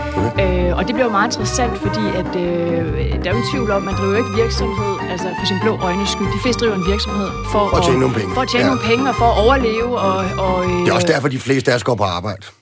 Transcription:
Already playing: D2 D4 A4
0.07 darbuka tek
0.16 D3 F#3 A3 D4, darbuka tek
0.34 C2 D4 G4, darbuka dum
0.49 darbuka tek
0.56 D#3 C4 A4, darbuka tek
0.60 G3 C4 D#4
0.74 D4 A#4, darbuka tek
0.79 D#3 G3 C4 D#4
0.87 darbuka tek
0.93 G2 D#4
0.97 C5, darbuka tek
1.10 darbuka tek
1.19 D#3 G3 C4 D#4, darbuka tek
1.27 D4 A#4
1.32 darbuka tek
1.37 C2 F#4 D#5
1.42 darbuka tek, darbuka dum
1.54 darbuka tek
1.62 D#3 G3 C4 D#4, darbuka tek
1.71 G4 D#5
1.81 C2 D#4 C5, darbuka dum
1.96 darbuka tek
2.04 D#3 G3 C4 D#4, darbuka tek
2.17 darbuka tek
2.23 D#3 G3 C4 D4 D#4 A#4, darbuka tek
2.36 darbuka tek
2.42 G2 C4 G4
2.46 darbuka tek
2.67 D#3 G3 C4 D#4, darbuka tek
2.80 darbuka dum
2.88 C2, darbuka dum
3.00 darbuka dum
3.12 D#3 G3 C4 D#4, darbuka tek
3.22 darbuka tek
3.31 C2 G4 C6, darbuka dum
3.50 D#3 G3 C4 D#4 G4 D6, darbuka tek
3.55 G4
3.72 D#3 G3 C4 D#4 G4, darbuka tek
3.90 G2 C5 D#6, darbuka tek
4.13 D#3 G3 C4 D#4 G4 C5 D#6, darbuka tek
4.34 C2 G4 D6, darbuka tek
4.47 darbuka tek
4.51 A#4 D6
4.57 D#3 G3 C4 D#4 G4 A4 C6, darbuka tek
4.76 D2 A4 D6, darbuka dum
4.99 D3 F#3 A3 D4 F#4 G4 A#5, darbuka tek
5.18 D3 F#3 A3 D4 F#4 A5, darbuka tek
5.37 A1 F#4 A#5, darbuka tek
5.50 darbuka tek
5.60 D3 F#3 A3 D4 F#4 A4 C6, darbuka tek
5.79 D2 A4 D6, darbuka tek
5.94 darbuka tek
6.06 D3 F#3 A3 D4 F#4, darbuka tek
6.22 G1 G4 C6, darbuka dum
6.42 D3 G3 A#4 D6
6.46 A#3 D4 G4, darbuka tek
6.65 D3 G3 A#3 D4 G4, darbuka tek
6.82 A#4 D#6
6.86 D2, darbuka tek
6.97 darbuka tek
7.04 D3 G3 C5 D#6
7.08 A#3 D4 G4, darbuka tek
7.24 A#4 D6
7.29 G1, darbuka tek
7.41 darbuka tek
7.46 A4 C6
7.51 D3 G3 A#3 D4 G4, darbuka tek
7.62 A#4, darbuka tek
7.67 D6
7.72 D#2, darbuka dum
7.85 C5, darbuka tek
7.89 D#3 D#6
7.94 G3 A#3 D#4 G4, darbuka tek
8.04 darbuka tek
8.08 A#4 D6
8.13 D#3 G3 A#3 D#4 G4, darbuka tek
8.23 G4, darbuka tek
8.28 A#1 C6, darbuka tek
8.44 darbuka tek
8.50 A#4 D6
8.55 D#3 G3 A#3 D#4 G4, darbuka tek
8.65 A#4, darbuka tek
8.70 D#6
8.75 D#2, darbuka dum
8.86 darbuka dum
8.96 D#3 G3 A#3 D#4 G4, darbuka tek
9.10 G4 C6, darbuka tek
9.18 C2, darbuka dum
9.35 G4 D6
9.40 D#3 G3 C4 D#4 G4, darbuka tek
9.59 D#3 G3 C4 D#4 G4, darbuka tek
9.73 C5 D#6
9.80 G2, darbuka tek
9.92 D#6, darbuka tek
9.99 D#3 G3 C4 C5
10.04 D#4 G4, darbuka tek
10.18 G4 D6
10.23 C2, darbuka tek
10.36 darbuka tek
10.41 A4 C6
10.46 D#3 G3 C4 D#4 G4, darbuka tek
10.57 darbuka tek
10.61 A4 D6
10.67 D2, darbuka dum
10.86 D3 F#3 G4 A#5, darbuka tek

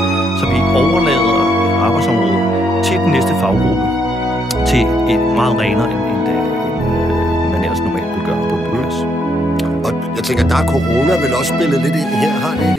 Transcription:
Already playing: F#2 F#3 C#4 E4 A4 D#6
0.44 F#1 F#2 F#3 A#3 C#4 E4 A#4 C#6
0.96 F#3 C#4 E4 A#4
1.47 F#2
1.98 F#3 C#4 E4 A#4 B5
2.50 F#2 A#3 E4 A#5
3.02 F#3 C#4 E4 A#4
3.53 B1 B2 B3 D#4 F#5
4.04 F#3 B3 D#4 B4
4.53 B1 B2 G#3 B3 E4 B4
5.08 G#3 B3 E4 B4 A5
5.62 B1 B2 A3 B3 D#4 B4 G#5
6.20 A3 B3 D#4 B4 F#5
6.79 E1 E2 G#3 B3 E4 B4 A5
7.41 G#3 B3 E4 B4
8.01 E2 G#3 E4 G#5
8.60 G#3 B3 E4 B4
9.21 E2 C#4
9.80 G#3 B3 E4 B4
10.38 E2 E3 G#3 B3 E5
11.49 G#3 B3 E4 B4
12.04 G#3 G#5
12.57 F#2 F#3 A3 B3 D#4 B4 F#5

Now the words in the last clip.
Så vi overlader øh, arbejdsområdet til den næste faggruppe, til et meget renere, end, end, øh, end, end øh, man ellers normalt vil gøre på en byggeplads. Mm. Og jeg tænker, der er corona vel også spillet lidt ind her, har det ikke,